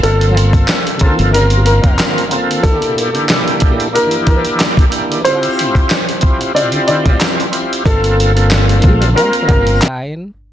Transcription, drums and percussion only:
0.03 closed hi-hat medium
0.21 closed hi-hat medium
0.37 closed hi-hat medium
0.53 kick medium
0.53 closed hi-hat medium
0.68 snare loud
0.68 clap loud
0.68 closed hi-hat medium
0.68 tambourine medium
0.87 closed hi-hat medium
0.99 kick medium
0.99 closed hi-hat medium
1.19 closed hi-hat medium
1.34 closed hi-hat medium
1.50 closed hi-hat medium
1.66 closed hi-hat medium
1.84 kick medium
1.84 closed hi-hat medium
1.99 snare loud
1.99 clap medium
1.99 closed hi-hat loud
1.99 tambourine medium
2.18 closed hi-hat medium
2.31 closed hi-hat medium
2.51 closed hi-hat medium
2.64 kick loud
2.64 closed hi-hat medium
2.82 closed hi-hat medium
2.98 closed hi-hat medium
3.15 closed hi-hat medium
3.29 snare loud
3.29 clap loud
3.29 closed hi-hat medium
3.29 tambourine medium
3.48 closed hi-hat medium
3.60 kick medium
3.60 closed hi-hat medium
3.80 closed hi-hat medium
3.95 closed hi-hat medium
4.11 closed hi-hat medium
4.27 kick loud
4.27 closed hi-hat medium
4.45 closed hi-hat medium
4.60 snare loud
4.60 clap medium
4.60 closed hi-hat loud
4.60 tambourine medium
4.77 kick medium
4.77 closed hi-hat medium
4.92 closed hi-hat medium
5.12 closed hi-hat medium
5.25 closed hi-hat medium
5.43 closed hi-hat medium
5.59 closed hi-hat medium
5.75 kick medium
5.75 closed hi-hat medium
5.90 snare loud
5.90 clap loud
5.90 closed hi-hat medium
5.90 tambourine medium
6.09 closed hi-hat medium
6.21 kick medium
6.21 closed hi-hat medium
6.41 closed hi-hat medium
6.56 closed hi-hat medium
6.72 closed hi-hat medium
6.88 closed hi-hat medium
7.06 kick loud
7.06 closed hi-hat medium
7.21 snare loud
7.21 clap medium
7.21 closed hi-hat loud
7.21 tambourine medium
7.40 closed hi-hat medium
7.53 closed hi-hat medium
7.73 closed hi-hat medium
7.86 kick loud
7.86 closed hi-hat medium
8.04 closed hi-hat medium
8.20 closed hi-hat medium
8.37 closed hi-hat medium
8.51 snare loud
8.51 clap loud
8.51 closed hi-hat medium
8.51 tambourine medium
8.69 closed hi-hat medium
8.82 kick medium
8.82 closed hi-hat medium
9.02 closed hi-hat medium
9.18 closed hi-hat medium
9.33 closed hi-hat medium
9.49 kick medium
9.49 closed hi-hat medium
9.67 closed hi-hat medium
9.82 snare loud
9.82 clap medium
9.82 closed hi-hat loud
9.82 tambourine medium

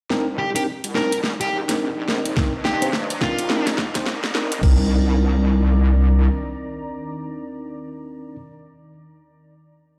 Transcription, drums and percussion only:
0.10 snare soft
0.56 closed hi-hat medium
0.84 closed hi-hat medium
0.95 snare medium
1.12 closed hi-hat medium
1.24 snare medium
1.41 closed hi-hat medium
1.69 snare medium
1.69 closed hi-hat medium
2.08 snare medium
2.25 closed hi-hat medium
2.37 kick loud
2.37 snare medium
2.65 snare medium
2.82 closed hi-hat medium
2.93 snare medium
3.10 closed hi-hat medium
3.21 kick loud
3.21 snare medium
3.39 closed hi-hat medium
3.50 snare medium
3.67 snare medium
3.67 closed hi-hat medium
3.78 kick medium
3.78 snare loud
3.95 kick loud
3.95 snare medium
3.95 closed hi-hat medium
4.06 snare loud
4.24 snare medium
4.35 snare loud
4.52 closed hi-hat medium
4.63 kick loud
4.63 crash medium

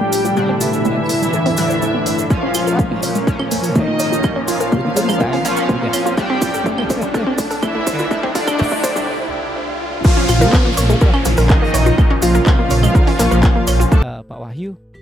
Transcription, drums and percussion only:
0.13 open hi-hat loud
0.13 cabasa loud
0.25 cabasa medium
0.37 cabasa soft
0.61 open hi-hat loud
0.61 cabasa medium
0.73 cabasa soft
0.85 cabasa soft
1.09 open hi-hat loud
1.09 cabasa medium
1.23 cabasa medium
1.33 cabasa soft
1.46 open hi-hat medium
1.57 open hi-hat loud
1.57 cabasa medium
1.70 cabasa soft
1.82 cabasa soft
2.06 open hi-hat loud
2.06 cabasa loud
2.18 cabasa medium
2.30 kick loud
2.30 cabasa soft
2.54 open hi-hat loud
2.54 cabasa medium
2.54 claves medium
2.67 cabasa medium
2.79 kick loud
2.79 cabasa soft
3.03 open hi-hat loud
3.03 cabasa medium
3.15 cabasa soft
3.27 kick loud
3.27 cabasa soft
3.39 claves medium
3.51 open hi-hat loud
3.51 cabasa medium
3.64 open hi-hat medium
3.64 cabasa medium
3.75 kick loud
3.75 cabasa soft
3.99 open hi-hat loud
3.99 cabasa medium
4.13 cabasa medium
4.23 kick loud
4.23 cabasa soft
4.23 claves medium
4.48 open hi-hat loud
4.48 cabasa medium
4.60 cabasa medium
4.72 kick loud
4.72 cabasa soft
4.96 open hi-hat loud
4.96 cabasa medium
5.09 cabasa medium
5.09 claves medium
5.20 kick loud
5.20 cabasa soft
5.33 open hi-hat medium
5.45 open hi-hat loud
5.45 cabasa medium
5.57 cabasa soft
5.69 kick loud
5.69 cabasa soft
5.93 open hi-hat loud
5.93 cabasa medium
5.93 claves medium
6.06 cabasa medium
6.17 kick loud
6.17 cabasa soft
6.42 kick loud
6.42 open hi-hat loud
6.42 cabasa medium
6.54 cabasa medium
6.66 kick loud
6.66 cabasa soft
6.78 claves medium
6.90 kick loud
6.90 open hi-hat loud
6.90 cabasa medium
7.02 cabasa soft
7.14 kick loud
7.14 cabasa soft
7.38 kick loud
7.38 open hi-hat loud
7.38 cabasa medium
7.51 open hi-hat medium
7.51 cabasa soft
7.63 kick loud
7.63 cabasa soft
7.63 claves medium
7.87 kick loud
7.87 open hi-hat loud
7.87 cabasa medium
7.99 cabasa soft
8.11 kick loud
8.11 cabasa soft
8.23 kick medium
8.35 kick loud
8.35 open hi-hat loud
8.35 cabasa loud
8.47 kick medium
8.47 cabasa medium
8.47 claves medium
8.59 kick loud
8.59 cabasa soft
8.72 kick medium
8.84 kick loud
8.84 open hi-hat loud
8.84 cabasa medium
8.96 kick medium
8.96 cabasa medium
10.04 kick loud
10.04 crash loud
10.04 cabasa soft
10.29 open hi-hat loud
10.29 cabasa medium
10.29 claves medium
10.41 cabasa soft
10.53 kick loud
10.53 clap loud
10.53 cabasa soft
10.77 open hi-hat loud
10.77 cabasa loud
10.90 cabasa soft
11.01 kick loud
11.01 cabasa soft
11.14 claves medium
11.25 open hi-hat loud
11.25 cabasa medium
11.37 open hi-hat medium
11.37 cabasa medium
11.49 kick loud
11.49 clap loud
11.49 cabasa soft
11.74 open hi-hat loud
11.74 cabasa medium
11.86 cabasa medium
11.98 kick loud
11.98 cabasa soft
11.98 claves soft
12.22 open hi-hat loud
12.22 cabasa medium
12.35 cabasa medium
12.46 kick loud
12.46 clap loud
12.46 cabasa soft
12.70 open hi-hat loud
12.70 cabasa medium
12.83 cabasa medium
12.83 claves soft
12.95 kick loud
12.95 cabasa soft
13.07 open hi-hat medium
13.19 clap soft
13.19 open hi-hat loud
13.19 cabasa loud
13.32 cabasa soft
13.43 kick loud
13.43 clap loud
13.43 cabasa soft
13.67 open hi-hat loud
13.67 cabasa loud
13.67 claves medium
13.81 cabasa medium
13.92 kick loud
13.92 cabasa soft

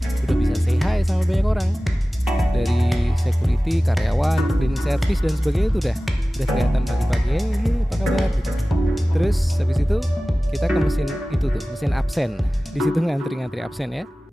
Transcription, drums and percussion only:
0.02 open hi-hat medium
0.02 high conga medium
0.02 shaker soft
0.10 shaker soft
0.17 shaker soft
0.29 kick loud
0.29 shaker soft
0.55 open hi-hat medium
0.55 shaker soft
0.69 shaker soft
0.81 finger snap medium
0.81 kick loud
0.81 shaker soft
1.08 open hi-hat medium
1.08 shaker soft
1.22 shaker soft
1.34 kick loud
1.34 shaker soft
1.48 mid tom medium
1.60 open hi-hat medium
1.60 shaker soft
1.74 high conga medium
1.74 shaker soft
1.86 finger snap medium
1.86 kick loud
2.01 open hi-hat soft
2.13 open hi-hat medium
2.13 shaker soft
2.20 shaker soft
2.27 shaker soft
2.39 kick loud
2.39 shaker soft
2.66 open hi-hat medium
2.66 shaker soft
2.80 mid tom medium
2.80 shaker soft
2.92 finger snap medium
2.92 kick loud
2.92 shaker soft
3.18 open hi-hat medium
3.18 shaker soft
3.33 shaker soft
3.44 kick loud
3.44 shaker soft
3.71 mid tom medium
3.71 open hi-hat medium
3.71 shaker soft
3.85 shaker soft
3.97 finger snap medium
3.97 kick loud
4.11 open hi-hat soft
4.23 open hi-hat medium
4.23 high conga medium
4.23 shaker soft
4.31 shaker soft
4.38 mid tom medium
4.38 shaker soft
4.50 kick loud
4.50 shaker soft
4.76 open hi-hat medium
4.76 shaker soft
4.90 shaker soft
5.02 finger snap medium
5.02 kick loud
5.02 shaker soft
5.29 open hi-hat medium
5.29 shaker soft
5.43 shaker soft
5.55 kick loud
5.55 shaker soft
5.69 mid tom medium
5.81 open hi-hat medium
5.81 shaker soft
5.96 high conga medium
5.96 shaker soft
6.08 finger snap medium
6.08 kick loud
6.22 open hi-hat soft
6.34 open hi-hat medium
6.34 shaker soft
6.41 shaker soft
6.48 shaker soft
6.60 kick loud
6.60 shaker soft
6.87 open hi-hat medium
6.87 shaker soft
7.01 mid tom medium
7.01 shaker soft
7.13 finger snap medium
7.13 kick loud
7.13 shaker medium
7.39 open hi-hat medium
7.39 shaker soft
7.54 shaker soft
7.66 kick loud
7.66 shaker soft
7.92 mid tom medium
7.92 open hi-hat medium
7.92 high conga medium
7.92 shaker soft
8.06 shaker soft
8.18 finger snap medium
8.18 kick loud
8.33 open hi-hat soft
8.45 open hi-hat medium
8.45 high conga medium
8.45 shaker soft
8.52 shaker soft
8.59 mid tom medium
8.59 shaker soft
8.71 kick loud
8.97 open hi-hat medium
9.24 kick loud
9.50 open hi-hat medium
9.76 kick loud
10.02 open hi-hat medium
10.17 high conga medium
10.29 kick loud
10.43 open hi-hat soft
10.55 open hi-hat medium
10.81 kick loud
11.08 open hi-hat medium
11.34 kick loud
11.60 open hi-hat medium
11.87 kick loud
12.13 open hi-hat medium
12.39 kick loud
12.54 open hi-hat soft
12.66 open hi-hat medium
12.66 high conga medium

